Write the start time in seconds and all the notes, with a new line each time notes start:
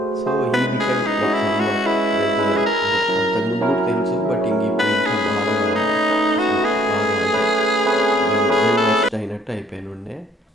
Already playing: A3 F#4 G#4 C5
0.26 A3 F#4 G#4 C5
0.53 G#3 C#4 E4 B4
0.80 G#4
1.07 D#4
1.22 G#3 C#4 E4 F#4
1.34 E4
1.60 F#4
1.85 G#3 C#4 E4 B4
2.38 G#3 C#4 E4 B4
2.57 G#4
2.67 A#4
3.08 F#3 C#4 E4 A#4
3.61 F#3 C#4 E4 A#4
4.25 G#4 E5
4.41 E4 C#5
4.51 C#4 A#4
4.68 A#3 F#4
4.77 A3 C#4 D#4 B4
5.06 G#4
5.47 A3 C#4 D#4 B4
5.75 D#4
6.10 A3 C#4 D#4 B4
6.39 F#4
6.63 A3 B3 G#4 B4
6.70 C#4
7.33 A3 C#4 G#4 B4
7.86 A3 C4 G#4 B4
7.93 C#4
8.49 A3 C#4 G#4 B4
8.78 A4
9.02 G#3 C#4 E4 B4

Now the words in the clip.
So he became like somewhat regular అంటే అంతకుముందు కూడా తెలుసు బట్ ఇంక ఇప్పుడు ఇంకా బాగా బాగా అంటే వెల్ వెల్ వర్స్డ్ అయినట్టు అయిపోయినుండే.